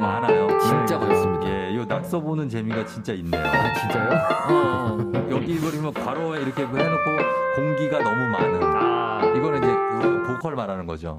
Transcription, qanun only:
0.00 0.34 A#4 loud
0.00 0.79 C5 medium
0.28 1.10 A4 medium
0.49 1.01 G4 medium
1.01 2.27 G4 medium
1.10 2.28 A4 medium
3.33 3.89 F5 medium
3.45 3.59 A5 loud
3.53 3.71 A#5 loud
3.65 4.42 A5 loud
3.76 4.59 G5 medium
3.90 4.17 F5 loud
4.11 4.36 E5 medium
4.30 5.19 F5 medium
4.49 6.45 F4 medium
6.79 7.78 D5 loud
7.20 8.25 C5 medium
8.00 8.46 A#4 medium
8.40 9.22 A4 medium
8.62 9.62 G4 medium
8.81 10.03 F4 medium
9.22 10.40 A4 medium
9.62 10.41 G4 medium
10.03 10.41 F4 medium

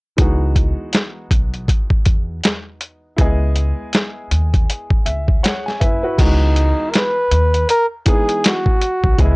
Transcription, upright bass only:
0.19 0.71 C#2 loud
1.31 1.64 B1 medium
1.90 muted upright bass stroke soft
2.06 2.39 E2 medium
3.18 3.71 C#2 loud
4.31 4.64 D#2 medium
4.90 muted upright bass stroke soft
5.06 5.39 C#2 medium
5.82 6.01 F#1 medium
6.19 6.71 C#2 loud
7.31 7.64 D#2 medium
9.04 9.17 B1 medium
9.18 9.35 C#2 loud

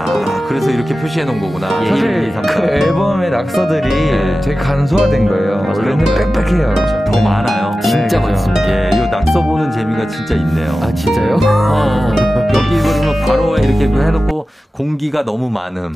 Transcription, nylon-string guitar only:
0.07 0.16 C5 medium
0.15 0.21 G#4 medium
0.26 0.61 A#4 medium
0.61 2.00 G4 medium
1.70 2.43 A#4 medium
2.44 2.75 D#5 medium
2.81 3.52 C#5 medium
3.54 3.85 D#5 medium
3.90 4.97 C#5 medium
4.98 5.71 C5 medium
6.06 6.76 C5 medium
6.76 7.10 D#5 medium
7.13 7.46 F5 medium
7.48 7.78 G#5 medium
7.84 8.55 F5 medium
8.56 8.89 D#5 medium
8.92 9.22 F5 medium
9.27 10.65 G5 medium
11.07 11.41 A#4 medium
11.42 12.15 C5 medium
12.17 12.52 D#5 medium
12.54 13.26 D5 medium
13.27 13.61 C5 medium
13.62 14.31 G#4 medium

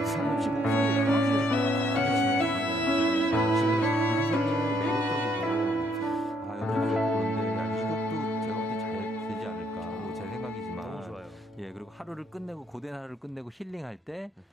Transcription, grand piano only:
0.00 0.60 A2 soft
0.00 0.66 C#4 soft
0.00 0.23 D4 soft
0.00 0.48 E4 soft
0.23 0.65 D4 soft
0.64 3.30 A2 soft
1.07 1.77 C#4 soft
1.50 1.95 B3 soft
1.94 2.68 C#4 soft
2.40 3.14 E4 soft
2.87 3.34 C#4 soft
3.32 6.58 A2 soft
3.82 4.65 D4 soft
4.33 4.87 C#4 soft
4.86 5.78 D4 soft
5.43 6.40 E4 soft
6.02 6.62 D4 soft
6.61 11.14 A2 soft
6.68 11.21 A3 soft
6.75 11.27 C#4 soft
6.82 11.34 E4 soft
6.89 11.41 A4 soft
6.96 11.48 E5 soft

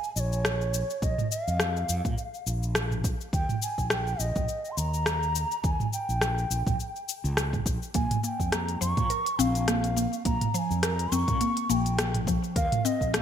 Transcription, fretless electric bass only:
0.16 0.82 A#1 medium
1.02 1.14 A#1 medium
1.48 1.83 F2 medium
1.89 2.00 F2 medium
2.05 2.14 A#2 medium
2.47 3.13 A#1 medium
3.33 3.45 D#2 medium
3.78 4.14 A#1 medium
4.19 4.31 A#1 medium
4.36 4.45 A#1 medium
4.77 5.44 D#2 medium
5.64 5.75 D#2 medium
6.09 6.44 A#1 medium
6.51 6.62 A#1 medium
6.67 6.76 A#1 medium
7.24 7.60 C#2 loud
7.66 7.77 A#1 medium
7.95 8.06 A#1 medium
8.40 8.75 F2 medium
8.81 8.93 F2 medium
8.97 9.06 A#2 medium
9.39 10.05 A#1 medium
10.25 10.37 A#1 medium
10.71 11.06 F2 medium
11.12 11.23 F2 medium
11.28 11.37 A#2 medium
11.70 12.36 A#1 medium
12.56 12.67 D#2 medium
13.01 13.21 A#1 medium

